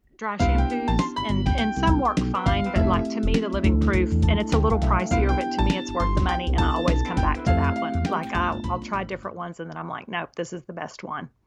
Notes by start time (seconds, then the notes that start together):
0.40 C2 B3 C4 D4 E4 G4 B4 F5, kick, closed hi-hat
0.58 G5, closed hi-hat
0.70 closed hi-hat
0.88 A1 A5, closed hi-hat
0.99 C6, snare, closed hi-hat
1.16 G1 B5, closed hi-hat
1.29 G1, closed hi-hat
1.46 G5, kick, snare, closed hi-hat
1.58 C2 G5, closed hi-hat
1.76 C2, closed hi-hat
1.87 kick, closed hi-hat
2.05 closed hi-hat
2.17 B1, snare, closed hi-hat
2.34 B3 C4 E4 B4, closed hi-hat
2.46 G1 F5, kick, snare, closed hi-hat
2.64 B3 C4 E4 B4, closed hi-hat
2.75 F1 A3 C4 E4 F4 G4 A4 E5, kick, closed hi-hat
2.94 closed hi-hat
3.05 closed hi-hat
3.23 E1, closed hi-hat
3.34 snare, closed hi-hat
3.53 D2, closed hi-hat
3.63 D2 A3 D4 E4 A4, kick, closed hi-hat
3.82 snare, closed hi-hat
3.93 E2, kick, closed hi-hat
4.12 E2, closed hi-hat
4.22 A5, kick, closed hi-hat
4.40 closed hi-hat
4.52 D2 G5, snare, closed hi-hat
4.70 F5, kick, closed hi-hat
4.82 B1 E5, snare, closed hi-hat
5.00 closed hi-hat
5.11 C2 B3 C4 D4 E4 F4 B4 F5, kick, closed hi-hat
5.19 G4
5.29 G5, closed hi-hat
5.41 closed hi-hat
5.58 A1 A5, closed hi-hat
5.70 snare, closed hi-hat
5.88 G1, closed hi-hat
6.00 G1 C6, closed hi-hat
6.17 kick, snare, closed hi-hat
6.29 C2 G5, closed hi-hat
6.47 C2, closed hi-hat
6.58 B3 D4 E4 A4 A5, kick, closed hi-hat
6.76 closed hi-hat
6.88 B1, snare, closed hi-hat
7.05 B3 C4 E4 B4, closed hi-hat
7.17 G1 G5, kick, snare, closed hi-hat
7.35 B3 C4 E4 B4, closed hi-hat
7.46 F2 A3 C4 E4 F4 G4 A4 F5, kick, closed hi-hat
7.64 closed hi-hat
7.76 F5, closed hi-hat
7.94 E2, closed hi-hat
8.05 G5, snare, closed hi-hat
8.23 G1, closed hi-hat
8.34 G1 A3 B3 D4 F4 A5, kick, closed hi-hat
8.52 closed hi-hat
8.64 B1 B5, kick, snare, closed hi-hat
8.82 snare, closed hi-hat
8.93 A1, snare, closed hi-hat
9.11 G1, snare, closed hi-hat
9.23 G2, snare, closed hi-hat
9.40 G1, snare, closed hi-hat
9.52 snare, closed hi-hat
9.70 F1, snare, closed hi-hat